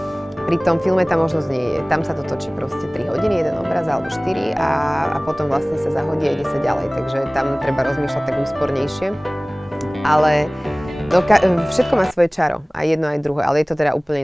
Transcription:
Already playing: G2 D3 G3 A3 D4 G4 A4 D5
0.13 G1
0.37 G1 D4 G4 A4 D5
0.60 G1 C5
0.83 G1 D4 G4 A4
1.07 F#1 G2 D5
1.30 G1 D4 G4 C5
1.65 G1
1.77 G1 D4 G4 A4
2.01 G1
2.24 G1 D4 G4 A4
2.47 G1
2.71 F#1 D4 G4 A4 D5
2.94 G1
3.17 A1 A2 E3 A3 C4 E4 A4 E5
3.53 A1
3.64 A1 C4 E4 C5 E5
3.88 A1
4.05 G5
4.11 A1 C4 E4 B4 F#5
4.34 A2
4.58 E2 B3 E4 A4 E5
4.64 C4
4.81 F#1
5.04 G1 G2 G3 A#3 D4 G4 A#4 D5
5.29 D5
5.39 G1
5.51 G1 D4 G4 A#4 C5
5.74 G1
5.98 G1 D4 G4 A5
6.21 G2
6.44 D2 D4 G4 A#4 D5
6.67 C2 C3 C4 D4 D#4 E4 G4 C5
6.74 E4
6.91 E5
7.26 C2
7.38 C2 D4 E4 D5 E5
7.61 C2 A5
7.84 C2 D4 E4 D5 G5
8.08 C3 E5
8.31 C2 D4 E4 C5 E5
8.54 F#1 D5
8.78 G1 G2 B3 D4 G4 B4, swell
9.13 G1
9.25 G1 D4 G4 B4
9.48 G1
9.71 G1 D4 G4 B4
9.95 G2
10.18 D2 D4 G4 B4
10.41 C2
10.64 D2 D3 A3 D4 F#4 A4 D5, impact
10.88 D4
10.99 D2
11.11 D2 F#4 A4 C5 D5, clap
11.35 E2 F#4
11.57 D2 E4 A4 D5 E5
11.63 F#4
11.81 D2 E4, clap
11.93 F#5
12.04 D2 D4 F#4 A4 B4, clap

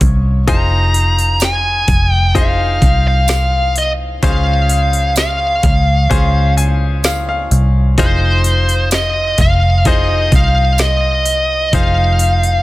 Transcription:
Already playing: C#4 F4 G#4 C#5
0.01 C2, kick, open hi-hat
0.47 F1 D#4 F4 G#4 C5 A#5, kick, open hi-hat
0.94 open hi-hat
1.19 open hi-hat
1.40 snare, open hi-hat, tambourine
1.44 G#5
1.88 F1, kick, open hi-hat
2.08 G5
2.35 D#4 F4 G#4 C5 F5, kick, open hi-hat
2.82 C2, kick, open hi-hat
3.08 F5
3.28 snare, open hi-hat, tambourine
3.76 D#5, open hi-hat
4.23 C#2 C#3 C#4 D#4 G#4 C5 F5, kick, open hi-hat
4.30 F4
4.69 open hi-hat
4.93 open hi-hat
5.16 F5, snare, open hi-hat, tambourine
5.63 C#2, kick, open hi-hat
6.10 C#2 C#4 F4 G#4 C5, kick, open hi-hat
6.57 G#5, open hi-hat
7.04 F5, snare, open hi-hat, tambourine
7.29 F5
7.51 C2, open hi-hat
7.98 D#4 F4 G#4 C5, kick, open hi-hat
8.44 open hi-hat
8.69 open hi-hat
8.91 D#5, snare, open hi-hat, tambourine
9.38 F1 F5, kick, open hi-hat
9.85 D#4 F4 G#4 C5 D#5, kick, open hi-hat
10.32 C2 F5, kick, open hi-hat
10.78 D#5, snare, open hi-hat, tambourine
11.26 open hi-hat
11.73 F1 D#4 F4 G#4 C5 F5, kick, open hi-hat
12.19 open hi-hat
12.43 open hi-hat

